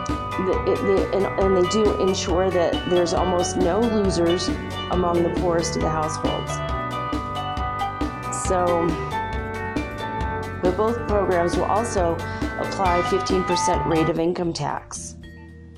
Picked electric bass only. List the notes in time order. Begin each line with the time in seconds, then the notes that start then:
0.09 G1
0.53 G1
0.97 B1
1.41 G1
1.85 F1
2.07 F#1
2.73 A1
2.95 A1
3.17 F#1
3.61 F#1
4.04 F#1
4.48 F#1
4.93 F#1
5.37 D2
5.81 G1
6.25 D2
6.47 D2
6.68 B1
7.12 G1
7.57 G1
8.01 B1
8.45 G1
8.89 D2
9.11 F#1
9.76 A1
9.99 A1
10.20 F#1
10.65 F#1
11.09 F#1
11.53 F#1
11.97 F#1
12.41 A1
12.86 G1
13.30 G1
13.74 D2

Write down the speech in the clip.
the, it, they, and, and they do ensure that there's almost no losers among the poorest of the households. So, but both programs will also apply 15% rate of income tax